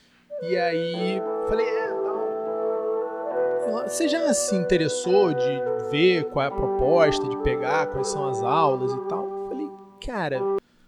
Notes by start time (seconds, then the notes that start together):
0.30 D5
0.39 B4
0.93 A2 A4
1.25 E3
1.56 A3
1.87 G4
2.13 A2 A4
2.46 E3
2.75 A3
3.02 B4
3.25 D5
3.30 B2 B4
3.61 D5
4.19 D5
4.48 B4
5.04 B2 B4
5.66 A4
6.50 G3
6.55 G4
6.82 D4
7.40 A4
7.67 B4
7.95 G3 G4
8.04 A4
8.09 G4
10.34 G3 G4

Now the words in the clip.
E aí, falei, é, tal. Ela, Você já se interessou de de ver qual é a proposta, de pegar quais são as aulas e tal? Falei, cara,